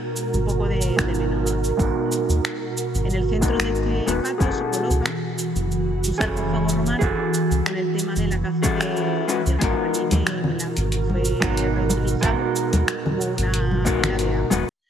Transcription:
Already playing: ambient pad B2 F#4 A#4, hollow-body jazz guitar G#3 B3 D#4 F#4 A#4
0.16 cabasa
0.34 analog synth bass G#1, cabasa
0.49 cabasa
0.82 cabasa
0.96 analog synth bass G#1, hollow-body jazz guitar G#3 B3 D#4 F#4, finger snap, kick, cabasa
1.01 hollow-body jazz guitar A#4
1.14 cabasa
1.47 cabasa
1.64 cabasa
1.77 analog synth bass G#1, hollow-body jazz guitar G#3 B3 D#4 F#4, kick, cabasa
1.82 hollow-body jazz guitar A#4
2.12 cabasa
2.29 analog synth bass D#2, cabasa
2.45 finger snap, cabasa
2.77 cabasa
2.95 analog synth bass G#1, cabasa
3.10 cabasa
3.41 analog synth bass B1, hollow-body jazz guitar G#3 B3 D#4 F#4 A#4, kick, cabasa
3.59 analog synth bass G#1, finger snap, cabasa
3.75 cabasa
4.06 analog synth bass D#1, hollow-body jazz guitar G#3 B3 D#4 F#4 B4, cabasa
4.25 cabasa
4.38 analog synth bass F#1, ambient pad E3, hollow-body jazz guitar C#4 E4 F#4 G#4, kick, cabasa
4.42 hollow-body jazz guitar A4
4.73 cabasa
4.90 analog synth bass C#2, cabasa
5.06 finger snap, cabasa
5.39 cabasa
5.55 analog synth bass F#1, cabasa
5.72 cabasa
6.04 cabasa
6.18 analog synth bass F#1, hollow-body jazz guitar C#4 E4 F#4 G#4, finger snap, kick, cabasa
6.37 cabasa
6.69 cabasa
6.86 cabasa
6.99 analog synth bass F#1, hollow-body jazz guitar C#4 E4 F#4 G#4, kick, cabasa
7.03 hollow-body jazz guitar A4
7.34 cabasa
7.51 analog synth bass C#2, cabasa
7.66 finger snap, cabasa
7.99 cabasa
8.16 analog synth bass F#1, cabasa
8.31 analog synth bass F#1, cabasa
8.62 hollow-body jazz guitar C#4 E4 F#4 G#4 A4, kick, cabasa
8.81 finger snap, cabasa
8.97 cabasa
9.28 hollow-body jazz guitar G#3 C#4 E4 F#4 B4, cabasa
9.46 analog synth bass C#2, cabasa
9.59 analog synth bass G#1, ambient pad B2 F#4 A#4, hollow-body jazz guitar G#3 B3 D#4 F#4, kick, closed hi-hat, cabasa
9.63 hollow-body jazz guitar A#4
9.94 cabasa
10.11 analog synth bass D#2, closed hi-hat, high conga, cabasa
10.27 finger snap, closed hi-hat, cabasa
10.44 low conga
10.60 cabasa
10.77 analog synth bass G#1, closed hi-hat, cabasa
10.92 closed hi-hat, cabasa
11.10 high conga
11.25 cabasa
11.40 analog synth bass G#1, hollow-body jazz guitar G#3 B3 D#4 F#4, finger snap, kick, cabasa
11.45 hollow-body jazz guitar A#4
11.57 closed hi-hat, cabasa
11.89 high conga, cabasa
12.08 cabasa
12.21 analog synth bass G#1, hollow-body jazz guitar G#3 B3 D#4 F#4, kick, closed hi-hat, cabasa
12.26 hollow-body jazz guitar A#4
12.56 cabasa
12.73 analog synth bass D#2, closed hi-hat, high conga, cabasa
12.88 finger snap, closed hi-hat, cabasa
13.06 low conga
13.21 cabasa
13.38 analog synth bass G#1, closed hi-hat, cabasa
13.54 closed hi-hat, cabasa
13.71 high conga
13.85 analog synth bass B1, hollow-body jazz guitar G#3 B3 D#4 F#4 A#4, kick, cabasa
14.03 analog synth bass G#1, finger snap, low conga, cabasa
14.19 closed hi-hat, cabasa
14.50 analog synth bass D#1, hollow-body jazz guitar G#3 B3 D#4 F#4 B4, high conga, cabasa

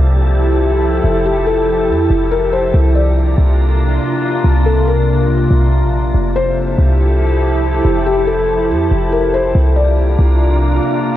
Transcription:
Already playing: 808-style bass C2, ambient pad F3 E4 G4 A4, synth texture G4 E5 A5
1.04 808-style bass F1
1.25 felt piano G4
1.47 felt piano A4
1.89 808-style bass F2
2.10 808-style bass F1
2.31 felt piano A#4
2.53 felt piano C5
2.74 808-style bass C2, ambient pad C3 A#3 D4 F4, synth texture F4 D5 A#5
2.95 felt piano D5
3.38 808-style bass C2
4.44 808-style bass C2
4.66 felt piano A4
4.87 felt piano A#4
5.51 808-style bass C2
5.83 808-style bass A#1
6.14 808-style bass F1, ambient pad F3 E4 G4 A4, synth texture G4 E5 A5
6.36 felt piano C5
6.78 808-style bass C2
7.85 808-style bass F1
8.06 felt piano G4
8.27 felt piano A4
8.70 808-style bass F2
8.91 808-style bass F1
9.12 felt piano A#4
9.34 felt piano C5
9.55 808-style bass C2, ambient pad C3 A#3 D4 F4, synth texture F4 D5 A#5
9.76 felt piano D5
10.19 808-style bass C2

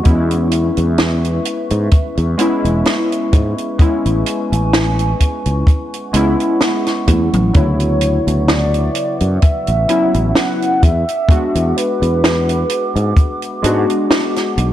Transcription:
Already playing: ambient pad C#6
0.03 fretless electric bass E2, synth keys G#3 B3 C#4 E4, ambient pad B4 E5, kick, closed hi-hat
0.31 closed hi-hat
0.51 closed hi-hat
0.77 fretless electric bass E2, closed hi-hat
0.98 snare, closed hi-hat
1.25 closed hi-hat
1.45 closed hi-hat
1.70 fretless electric bass G#2, closed hi-hat
1.91 kick, closed hi-hat
2.17 fretless electric bass E2, closed hi-hat
2.37 synth keys G#3 B3 C#4 E4, closed hi-hat
2.65 fretless electric bass E1, closed hi-hat
2.85 snare, closed hi-hat
3.12 closed hi-hat
3.33 fretless electric bass G#2, kick, closed hi-hat
3.58 closed hi-hat
3.78 synth keys G#3 B3 C#4 E4, ambient pad G#5, muted fretless electric bass stroke, kick, closed hi-hat
4.06 fretless electric bass A1, closed hi-hat
4.26 closed hi-hat
4.52 fretless electric bass A1, closed hi-hat
4.73 snare, closed hi-hat
4.99 closed hi-hat
5.20 kick, closed hi-hat
5.46 fretless electric bass C#2, closed hi-hat
5.67 ambient pad F#5, kick, closed hi-hat
5.94 closed hi-hat
6.13 fretless electric bass C#2, synth keys G#3 B3 C#4 E4, closed hi-hat
6.40 closed hi-hat
6.61 snare, closed hi-hat
6.86 snare, closed hi-hat
7.08 fretless electric bass E2, kick, closed hi-hat, high tom
7.33 fretless electric bass A1, closed hi-hat, mid tom
7.53 fretless electric bass D2, synth keys C#3 F#3 B3 E4, ambient pad B4 E5, soft synth lead C#5, kick, closed hi-hat
7.80 closed hi-hat
8.01 closed hi-hat
8.27 fretless electric bass D2, closed hi-hat
8.48 soft synth lead D5, snare, closed hi-hat
8.74 closed hi-hat
8.95 closed hi-hat
9.20 fretless electric bass F#2, closed hi-hat
9.42 soft synth lead E5, muted fretless electric bass stroke, kick, closed hi-hat
9.67 fretless electric bass A1, closed hi-hat
9.88 synth keys F#3 B3 C#4 E4, closed hi-hat
10.14 fretless electric bass A1, closed hi-hat
10.35 soft synth lead F#5, snare, closed hi-hat
10.62 closed hi-hat
10.83 fretless electric bass E2, ambient pad G#4 D6, soft synth lead E5, kick, closed hi-hat
11.08 closed hi-hat
11.28 synth keys G#3 B3 D4 F#4, muted fretless electric bass stroke, kick, closed hi-hat
11.55 fretless electric bass E2, closed hi-hat
11.76 soft synth lead B4, closed hi-hat
12.02 fretless electric bass E2, closed hi-hat
12.24 snare, closed hi-hat
12.49 closed hi-hat
12.70 closed hi-hat
12.96 fretless electric bass G#2, closed hi-hat
13.17 kick, closed hi-hat
13.42 closed hi-hat
13.62 fretless electric bass G#2, synth keys G#3 B3 D4 F#4, closed hi-hat
13.90 closed hi-hat
14.11 snare, closed hi-hat
14.36 snare, closed hi-hat
14.58 fretless electric bass B1, closed hi-hat

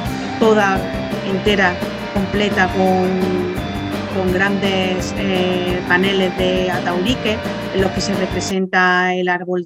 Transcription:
0.05 picked electric bass C2, distorted electric guitar C3 G3, lead electric guitar G5, kick, crash, shaker
0.09 distorted electric guitar C4
0.22 picked electric bass G2, distorted electric guitar C3, lead electric guitar G5, crash
0.27 distorted electric guitar G3 C4
0.40 picked electric bass C2, distorted electric guitar C3 G3, snare, crash, shaker
0.45 distorted electric guitar C4
0.59 distorted electric guitar C3 G3 C4, crash, shaker
0.74 picked electric bass A#2, distorted electric guitar C3, lead electric guitar E5, kick, crash, shaker
0.79 distorted electric guitar G3 C4
0.93 picked electric bass C2, distorted electric guitar C3 G3 C4, kick, crash, shaker
1.11 picked electric bass C2, distorted electric guitar C3 G3 C4, lead electric guitar D5, snare, crash, shaker
1.27 picked electric bass C2, distorted electric guitar C3 G3 C4, lead electric guitar D5, crash, shaker
1.46 picked electric bass A#1, distorted electric guitar A#2 F3 A#3, kick, crash, shaker
1.64 picked electric bass F2, distorted electric guitar A#2 F3 A#3, crash
1.81 picked electric bass A#1, distorted electric guitar A#2 F3 A#3, snare, crash, shaker
1.98 distorted electric guitar A#2 F3 A#3, crash, shaker
2.16 picked electric bass G2, distorted electric guitar A#2 F3 A#3, kick, crash, shaker
2.32 picked electric bass A#1, distorted electric guitar A#2 F3 A#3, kick, crash, shaker
2.42 snare
2.50 picked electric bass F1, distorted electric guitar A#2 F3 A#3, lead electric guitar F5, snare, crash, shaker
2.68 picked electric bass G1, distorted electric guitar G2 D3 G3, kick, crash, shaker
2.85 picked electric bass G1, distorted electric guitar G2 D3 G3, lead electric guitar G5, crash, shaker
3.03 picked electric bass D2, distorted electric guitar G2 D3 G3, lead electric guitar G5, crash, shaker
3.21 picked electric bass G1, distorted electric guitar G2 D3 G3, snare, crash, shaker
3.38 distorted electric guitar G2 D3 G3, crash, shaker
3.55 picked electric bass F2, distorted electric guitar G2 D3, lead electric guitar F5, kick, crash, shaker
3.60 distorted electric guitar G3
3.74 picked electric bass G1, distorted electric guitar G2 D3 G3, kick, crash, shaker
3.85 snare
3.91 picked electric bass G1, distorted electric guitar G2 D3 G3, lead electric guitar D5, snare, crash, shaker
4.09 picked electric bass G1, distorted electric guitar G2 D3 G3, lead electric guitar D5, crash, shaker
4.27 picked electric bass G1, distorted electric guitar G2 D3 G3, kick, crash, shaker
4.45 picked electric bass D2, distorted electric guitar G2 D3 G3, crash, shaker
4.62 picked electric bass G1, distorted electric guitar G2, snare, crash, shaker
4.67 distorted electric guitar D3 G3
4.80 distorted electric guitar G2 D3 G3, crash, shaker
4.97 picked electric bass F2, distorted electric guitar G2 D3, lead electric guitar C5, kick, crash, shaker
5.02 distorted electric guitar G3
5.16 picked electric bass G1, distorted electric guitar G2 D3 G3, kick, crash, shaker
5.32 picked electric bass G1, distorted electric guitar G2, crash, shaker
5.36 distorted electric guitar D3 G3, lead electric guitar F5, snare
5.49 picked electric bass B1, distorted electric guitar G2, shaker
5.54 distorted electric guitar D3 G3, crash
5.67 picked electric bass C2, distorted electric guitar C3 G3 C4, lead electric guitar G5, kick, crash, shaker
5.85 picked electric bass G2, distorted electric guitar C3 G3, lead electric guitar G5, crash, shaker
5.89 distorted electric guitar C4
6.03 picked electric bass C2, distorted electric guitar C3 G3, snare, crash, shaker
6.07 distorted electric guitar C4
6.22 distorted electric guitar C3 G3 C4, crash, shaker
6.38 picked electric bass A#2, distorted electric guitar C3 G3 C4, lead electric guitar E5, kick, crash, shaker
6.56 picked electric bass C2, distorted electric guitar C3 G3 C4, kick, crash, shaker
6.72 picked electric bass C2, lead electric guitar D5, snare, crash, shaker
6.76 distorted electric guitar C3 G3 C4
6.83 snare
6.89 picked electric bass C2, distorted electric guitar C3, lead electric guitar D5, crash, shaker
6.94 distorted electric guitar G3 C4
7.06 picked electric bass A#1, kick, crash, shaker
7.10 distorted electric guitar A#2 F3 A#3
7.26 picked electric bass F2, distorted electric guitar A#2 F3, crash, shaker
7.30 distorted electric guitar A#3
7.43 picked electric bass A#1, distorted electric guitar A#2 F3 A#3, snare, crash, shaker
7.61 distorted electric guitar A#2 F3, crash, shaker
7.65 distorted electric guitar A#3
7.78 picked electric bass G2, distorted electric guitar A#2 F3, kick, crash, shaker
7.82 distorted electric guitar A#3
7.95 picked electric bass A#1, distorted electric guitar A#2 F3 A#3, kick, crash, shaker
8.13 picked electric bass A1, distorted electric guitar A#2 F3, lead electric guitar F5, snare, crash, shaker
8.18 distorted electric guitar A#3
8.30 picked electric bass G1, distorted electric guitar G2 D3, kick, crash, shaker
8.35 distorted electric guitar G3
8.48 shaker

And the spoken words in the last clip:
toda entera, completa, con, con grandes eh, paneles de ataurique en los que se representa el árbol